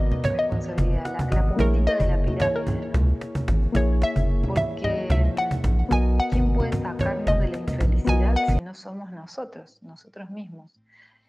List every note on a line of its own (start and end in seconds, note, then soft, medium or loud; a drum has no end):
0.00 0.12 G#1 medium
0.00 1.54 B3 medium
0.00 1.54 F#4 medium
0.00 1.55 A#4 medium
0.00 1.61 D5 medium
0.00 0.26 D#5 loud
0.00 1.30 D#5 medium
0.00 downlifter medium
0.11 high conga medium
0.23 0.37 C#5 loud
0.23 cajon bass loud
0.23 cajon slap loud
0.23 low conga medium
0.37 1.28 D#5 loud
0.37 cajon slap soft
0.50 cajon slap soft
0.50 low conga medium
0.78 0.97 F#1 medium
0.78 cajon bass medium
0.78 cajon slap loud
0.78 high conga medium
0.92 cajon slap soft
1.05 1.30 F#5 medium
1.05 cajon slap medium
1.19 cajon bass loud
1.19 high conga medium
1.32 1.51 G#1 medium
1.32 1.57 D#5 medium
1.32 cajon bass loud
1.32 cajon slap loud
1.32 high conga medium
1.32 low conga medium
1.46 cajon slap soft
1.56 1.88 A#1 loud
1.56 3.70 A#3 medium
1.56 3.71 E4 medium
1.56 3.71 G#4 medium
1.56 1.87 A#4 loud
1.56 cajon bass loud
1.61 3.72 C#5 medium
1.86 2.42 D#5 loud
1.86 cajon slap soft
2.00 2.28 F#1 loud
2.00 cajon bass medium
2.00 high conga medium
2.12 cajon slap soft
2.27 high conga medium
2.40 2.47 C#5 loud
2.40 cajon bass medium
2.40 cajon slap loud
2.40 low conga medium
2.53 3.45 A#4 medium
2.53 cajon slap soft
2.67 cajon bass medium
2.67 low conga medium
2.94 3.13 C#2 loud
2.94 cajon slap loud
2.94 high conga medium
3.08 cajon slap soft
3.21 cajon slap medium
3.35 cajon bass loud
3.35 high conga medium
3.48 3.67 G#1 medium
3.48 cajon slap loud
3.48 high conga medium
3.48 low conga medium
3.63 cajon slap soft
3.73 4.04 A#1 loud
3.73 5.86 A#3 medium
3.73 5.87 E4 medium
3.73 5.88 G#4 medium
3.73 4.01 C#5 medium
3.73 cajon bass loud
3.78 5.89 C#5 medium
4.02 4.56 E5 medium
4.02 cajon slap loud
4.16 4.44 F#1 medium
4.16 cajon bass medium
4.16 high conga medium
4.29 cajon slap soft
4.44 high conga medium
4.56 4.82 E5 loud
4.56 cajon bass medium
4.56 cajon slap loud
4.56 low conga medium
4.70 cajon slap soft
4.83 5.12 D#5 loud
4.83 cajon slap soft
4.83 low conga medium
5.10 5.29 C#2 medium
5.10 5.39 E5 loud
5.10 cajon bass loud
5.10 cajon slap loud
5.10 high conga medium
5.24 cajon slap soft
5.37 5.76 F#5 loud
5.37 cajon slap medium
5.51 cajon bass loud
5.51 high conga medium
5.64 5.83 A#1 medium
5.64 cajon bass loud
5.64 cajon slap loud
5.64 high conga medium
5.64 low conga medium
5.79 cajon slap soft
5.89 6.20 B1 loud
5.89 8.02 B3 medium
5.89 8.03 F#4 medium
5.89 8.04 A#4 medium
5.89 6.17 G#5 loud
5.89 cajon bass loud
5.94 8.05 D#5 medium
6.18 7.02 F#5 loud
6.18 cajon slap soft
6.32 6.61 G#1 medium
6.32 cajon bass medium
6.32 high conga medium
6.45 cajon slap soft
6.60 high conga medium
6.72 cajon bass loud
6.72 cajon slap loud
6.72 low conga medium
6.86 cajon slap soft
6.99 7.28 C#5 medium
6.99 cajon bass medium
6.99 low conga medium
7.26 7.45 F#1 medium
7.26 7.77 D#5 medium
7.26 cajon slap loud
7.26 high conga medium
7.40 cajon slap soft
7.54 cajon slap medium
7.68 cajon bass loud
7.68 high conga medium
7.80 7.99 A#1 medium
7.80 cajon slap loud
7.80 high conga medium
7.80 low conga medium
7.95 cajon slap soft
8.05 8.36 B1 loud
8.05 8.59 B3 medium
8.05 8.59 F#4 medium
8.05 8.59 A#4 medium
8.05 cajon bass loud
8.09 8.59 D#5 medium
8.09 8.33 G#5 loud
8.34 8.59 F#5 loud
8.34 cajon slap soft
8.48 8.59 G#1 medium
8.48 cajon bass medium
8.48 high conga medium